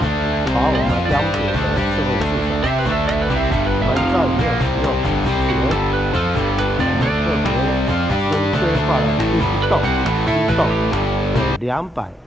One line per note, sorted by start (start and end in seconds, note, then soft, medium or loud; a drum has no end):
0.02 0.43 D2 medium
0.02 0.45 D3 medium
0.02 0.45 A3 loud
0.02 0.46 D4 loud
0.02 cajon bass loud
0.45 0.86 C2 loud
0.45 0.89 C3 loud
0.45 0.89 G3 medium
0.45 0.89 C4 loud
0.45 cajon slap loud
0.75 1.03 F5 medium
0.89 1.10 F2 medium
0.89 1.10 F3 medium
0.89 1.10 C4 loud
0.89 1.11 F4 loud
0.89 cajon bass loud
1.05 1.19 D5 medium
1.11 1.52 G2 loud
1.11 1.54 G3 medium
1.11 1.54 D4 medium
1.11 1.54 G4 medium
1.11 cajon bass loud
1.19 1.34 C5 medium
1.34 1.48 A4 medium
1.34 cajon slap loud
1.48 2.33 C5 medium
1.54 1.75 D2 medium
1.54 1.76 D3 medium
1.54 1.75 A3 loud
1.54 1.75 D4 loud
1.54 cajon bass loud
1.76 2.17 G2 medium
1.76 2.19 G3 medium
1.76 2.20 D4 loud
1.76 2.20 G4 loud
1.76 cajon bass loud
2.20 2.61 D2 medium
2.20 2.63 D3 medium
2.20 2.63 A3 medium
2.20 2.63 D4 loud
2.20 cajon slap loud
2.63 2.84 C3 medium
2.63 2.85 C4 medium
2.63 2.85 G4 loud
2.63 2.85 C5 loud
2.63 2.78 E5 medium
2.63 cajon bass medium
2.79 2.93 B4 medium
2.85 3.27 D2 medium
2.85 3.29 D3 medium
2.85 3.29 A3 medium
2.85 3.29 D4 medium
2.85 cajon bass medium
2.92 3.07 E5 medium
3.08 3.22 E5 medium
3.08 cajon slap loud
3.22 3.36 B4 medium
3.29 3.50 C2 medium
3.29 3.50 C3 medium
3.29 3.50 G3 medium
3.29 3.51 C4 loud
3.29 cajon bass medium
3.36 3.50 E5 medium
3.51 3.92 G1 medium
3.51 3.94 G2 medium
3.51 3.94 D3 loud
3.51 3.94 G3 loud
3.51 3.66 E5 medium
3.51 cajon bass loud
3.66 3.80 B4 medium
3.82 3.95 E5 medium
3.94 4.36 F1 loud
3.94 4.38 F2 medium
3.94 4.38 C3 loud
3.94 4.38 F3 loud
3.94 4.59 F5 medium
3.94 cajon slap loud
4.38 4.59 A#1 medium
4.38 4.60 A#2 medium
4.38 4.60 F3 loud
4.38 4.60 A#3 loud
4.38 cajon bass loud
4.60 5.01 C2 medium
4.60 5.03 C3 medium
4.60 5.03 G3 medium
4.60 5.04 C4 loud
4.60 cajon bass loud
4.84 cajon slap loud
5.03 5.25 G1 medium
5.03 5.25 G2 medium
5.03 5.25 D3 medium
5.03 5.25 G3 loud
5.03 cajon bass loud
5.17 cajon slap soft
5.26 5.67 C2 medium
5.26 5.69 C3 medium
5.26 5.69 G3 medium
5.26 5.69 C4 loud
5.26 cajon bass loud
5.50 5.70 F#4 medium
5.69 6.10 G1 loud
5.69 6.12 G2 medium
5.69 6.13 D3 loud
5.69 6.13 G3 loud
5.69 5.92 A4 medium
5.69 cajon slap loud
5.93 6.14 B4 medium
6.13 6.34 F2 medium
6.13 6.34 F3 medium
6.13 6.34 C4 loud
6.13 6.35 F4 loud
6.13 6.57 A4 medium
6.13 cajon bass medium
6.35 6.76 G1 medium
6.35 6.78 G2 medium
6.35 6.78 D3 loud
6.35 6.78 G3 medium
6.35 cajon bass medium
6.58 6.79 B4 medium
6.58 cajon slap loud
6.79 6.99 F1 medium
6.79 7.00 F2 medium
6.79 7.00 C3 medium
6.79 7.00 F3 loud
6.79 7.01 D5 medium
6.79 cajon bass loud
6.92 cajon slap soft
7.01 7.41 D2 medium
7.01 7.44 D3 medium
7.01 7.44 A3 medium
7.01 7.44 D4 loud
7.01 8.28 D5 loud
7.01 cajon bass loud
7.44 7.85 C2 loud
7.44 7.87 C3 loud
7.44 7.87 G3 loud
7.44 7.87 C4 loud
7.44 cajon slap loud
7.88 8.08 F2 medium
7.88 8.09 F3 medium
7.88 8.09 C4 medium
7.88 8.10 F4 loud
7.88 cajon bass medium
8.10 8.50 G2 medium
8.10 8.52 G3 medium
8.10 8.53 D4 medium
8.10 8.53 G4 medium
8.10 cajon bass medium
8.33 cajon slap loud
8.53 8.74 D2 medium
8.53 8.74 D3 medium
8.53 8.75 A3 medium
8.53 8.75 D4 loud
8.53 cajon bass loud
8.75 9.15 D2 medium
8.75 9.18 D3 medium
8.75 9.18 A3 loud
8.75 9.18 D4 loud
8.75 cajon bass loud
9.18 9.39 A1 medium
9.18 9.39 A2 medium
9.18 9.40 E3 loud
9.18 9.40 A3 loud
9.18 cajon slap loud
9.40 9.81 G1 medium
9.40 9.83 G2 medium
9.40 9.82 D3 medium
9.40 9.82 G3 loud
9.40 cajon bass loud
9.63 9.84 B4 loud
9.83 10.04 C2 medium
9.83 10.04 C3 medium
9.83 10.05 G3 medium
9.83 10.05 C4 loud
9.83 10.26 F#5 medium
9.83 cajon bass medium
10.05 10.25 A1 medium
10.05 10.26 A2 medium
10.05 10.26 E3 medium
10.05 10.25 A3 medium
10.05 cajon slap loud
10.26 10.47 A2 medium
10.26 10.48 A3 medium
10.26 10.48 E4 medium
10.26 10.48 A4 medium
10.26 10.48 E5 medium
10.26 cajon bass medium
10.48 10.89 A1 medium
10.48 10.91 A2 medium
10.48 10.92 E3 loud
10.48 10.92 A3 medium
10.48 10.70 B4 medium
10.48 cajon bass loud
10.71 11.56 G4 loud
10.91 11.33 G1 loud
10.91 11.35 G2 medium
10.91 11.35 D3 loud
10.91 11.34 G3 loud
10.91 cajon slap loud
11.35 11.56 C2 medium
11.35 11.56 C3 medium
11.35 11.56 G3 loud
11.35 11.56 C4 loud
11.35 cajon bass loud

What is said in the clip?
把我们央北的社会住宅，我们在没有使用之前，我们特别先规划了第一栋 B 栋，有两百